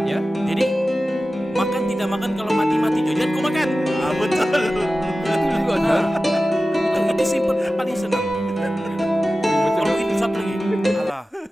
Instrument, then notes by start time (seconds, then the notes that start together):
nylon-string guitar
Already playing: E3 G3 G4
0.08 B3
0.35 G3
0.61 B3 C5
0.87 C4
1.08 B3
1.33 G3
1.55 B3 B4
1.80 G3
2.02 F#3
2.26 G3
2.49 D#3 A4
2.70 F#3
2.92 B3
3.15 F#3
3.39 B3
3.64 C4
3.86 B3 G4
4.10 F#3
4.31 B3 F#4
4.55 F#3
4.80 E3
5.02 F#3
5.25 E3 G4
5.50 G3
5.76 E4
6.00 G3
6.24 E4 D5
6.52 F#4
6.74 E4
6.96 G3
7.18 E4 C5
7.43 G3
7.64 F#3
7.90 G3
8.11 G2 B4
8.34 G3
8.56 E3
8.77 G3
8.99 E4
9.23 F#4
9.43 E4 A4
9.63 G3
9.85 E4 G4
10.10 G3
10.35 F#3
10.60 G3
10.84 A2 C5
11.07 F#4